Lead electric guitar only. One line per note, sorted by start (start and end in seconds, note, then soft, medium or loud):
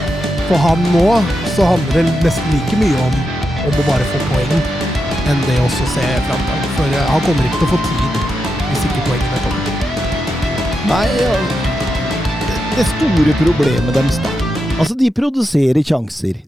0.00 0.20 D5 loud
0.22 0.53 D5 loud
0.53 0.69 F5 loud
0.68 1.11 G5 loud
1.28 1.45 B4 medium
1.44 1.73 D5 medium
1.91 2.38 E5 loud
2.38 3.40 G5 medium
3.42 3.59 G5 loud
3.56 3.61 E5 medium
3.72 4.19 D5 medium
4.34 4.39 D5 medium
4.51 4.79 D5 medium
4.95 5.11 E5 loud
5.11 5.72 G#5 loud
5.72 5.86 A5 loud
5.87 6.03 B5 loud
6.03 6.18 G#5 loud
6.18 6.63 G5 loud
6.76 6.81 G5 loud
6.93 7.21 G5 loud
7.39 7.52 A5 loud
7.53 8.25 C6 loud
8.29 8.44 B5 loud
8.44 8.60 A5 loud
8.60 9.03 G5 loud
9.21 9.36 G5 loud
9.37 9.51 G5 loud
9.51 9.67 B5 loud
9.66 9.81 G5 medium
9.81 10.24 E5 loud
10.43 10.55 E5 loud
10.56 10.71 E5 medium
10.71 10.88 G#5 loud
10.88 11.02 E5 medium
11.02 11.35 D5 loud
11.34 11.65 C5 loud
11.64 11.92 E5 medium
11.94 12.09 E5 loud
12.10 12.15 E5 medium
12.25 13.13 A5 medium
13.63 14.23 C5 loud
14.25 14.39 A4 medium
14.41 14.55 G4 loud
14.56 14.71 E4 medium
14.72 14.87 E4 medium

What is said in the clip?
for han nå så handler det nesten like mye om, om å bare få poeng enn det også å se framgang. For eh, han kommer ikke til å få tid hvis ikke poengene kommer. Nei, ja, det store problemet deres, da. Altså, De produserer sjanser.